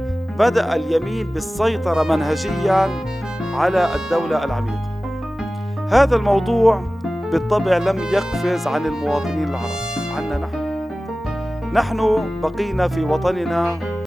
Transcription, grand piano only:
Already playing: C4 C5
0.28 G#3 G#4
0.46 F3 F4
0.66 C4 C5
1.02 F4 F5
1.38 G#3 G#4
1.75 C4 C5
2.12 G#3 G#4 G#5
2.30 C4 C5 C6
2.48 F3 F4 F5
2.85 C4 C5 C6
3.21 G#3 G#4 G#5
3.40 F3 F4 F5
3.75 G#3 G#4 G#5
4.12 G3 G4 G5
4.31 A#3 A#4 A#5
4.68 G#3 G#4 G#5
5.03 C4 C5 C6
5.22 D#4 D#5 D#6
5.39 G#3 G#4 G#5
5.77 D#4 D#5 D#6
6.13 A#3 A#4 A#5
6.31 F#3 F#4 F#5
6.68 A#3 A#4 A#5
7.04 F3 F4 F5
7.22 A3 A4 A5
7.59 F3 F4 F5
7.96 G#3 G#4 G#5
8.15 A#3 A#4 A#5
8.33 F3 F4 F5
8.69 A#3 A#4 A#5
9.06 G#3 G#4 G#5
9.24 F3 F4 F5
9.60 G#3 G#4 G#5
9.96 F3 F4 F5
10.16 G#3 G#4 G#5
10.53 D#3 D#4 D#5
10.90 G3 G4 G5
11.08 A#3 A#4 A#5
11.26 D#3 D#4 D#5
11.62 A#3 A#4 A#5
11.98 A#3 A#4 A#5
12.17 F3 F4 F5
12.54 A#3 A#4 A#5
12.91 E3 E4 E5
13.08 G3 G4 G5
13.45 F3 F4 F5
13.81 G#3 G#4 C5

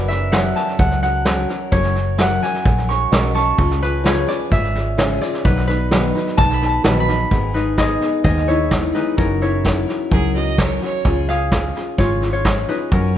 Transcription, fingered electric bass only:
Already playing: F#1
0.79 C#2
1.72 F#1
2.66 A#1
3.12 B1
3.58 C#2
4.52 G#1
5.45 B1
6.38 B1
6.85 A#1
7.31 G#1
8.24 D#2
9.18 F#1
10.12 C#2
11.05 C#2
11.99 G#1
12.92 F#2

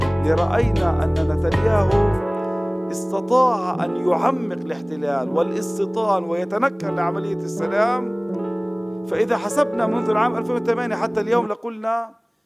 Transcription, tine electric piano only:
Already playing: F#3 A4 G#5
0.00 E4 G#5
0.05 A4
0.74 E3 D4
0.79 F#4 A4
1.49 F#3 E4 G#4
1.55 A4 B4
1.88 F#3 E4
1.92 G#4 A4 C#5
2.21 F#3
2.26 E4
2.32 G#4
2.37 A4
3.73 E3
3.77 F3 B3 D4
3.85 G#4 A4
5.26 F#3
5.31 E4
5.36 G#4
5.41 A4
6.81 E3 D4
6.86 F#4 A4
7.57 G3 F4
7.62 A4 A#4
8.29 F#3
8.34 E4
8.39 G#4
8.44 A4
9.13 G#4 B4
9.51 A4 C#5
9.73 F#4 A4
9.81 F3
9.85 B3 D4
9.92 G#4 A4
11.33 F#3
11.38 E4
11.43 G#4

